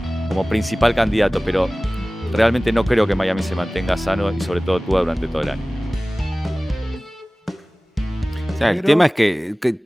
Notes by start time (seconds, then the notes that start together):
Already playing: E2 B2
0.04 E2 E5
0.30 E2 C#3, snare, open hi-hat
0.43 E2
0.55 E2 C#3
0.81 E1 E2 B2, kick, open hi-hat
1.07 kick
1.20 E1
1.32 E2 C#3 D5, snare, open hi-hat
1.45 G#4
1.58 G#1 E2 C#3 D5
1.71 E5, snare
1.84 A1 A2 E3 A4, kick, open hi-hat
2.22 E2
2.35 A2 F#3, snare, open hi-hat
2.60 A1 A2 F#3
2.86 A2 E3, kick, open hi-hat
2.99 G2
3.12 kick
3.37 E2 A2 F#3 D5, snare, open hi-hat
3.51 G4
3.63 A2 F#3 D5
3.76 A1 E5, snare
3.88 E1 E2 B2 E4, kick, open hi-hat
4.15 E2
4.40 E2 C#3, snare, open hi-hat
4.53 E2
4.65 E2 C#3
4.91 E1 E2 B2, kick, open hi-hat
5.16 D1, kick
5.42 E1 E2 C#3, snare, open hi-hat
5.67 G#1 E2 C#3
5.81 snare
5.93 A1 A2 A3, kick, crash
6.19 D#2 D#3 D#4 A5, kick
6.32 G5
6.44 E5, snare, open hi-hat
6.56 D5
6.69 C2 C3 C4 C5, kick
6.83 A4
6.94 A4, open hi-hat
7.47 snare, open hi-hat
7.97 A1 A2 A3, kick, open hi-hat
8.23 D#2 D#3 D#4, kick
8.48 snare, open hi-hat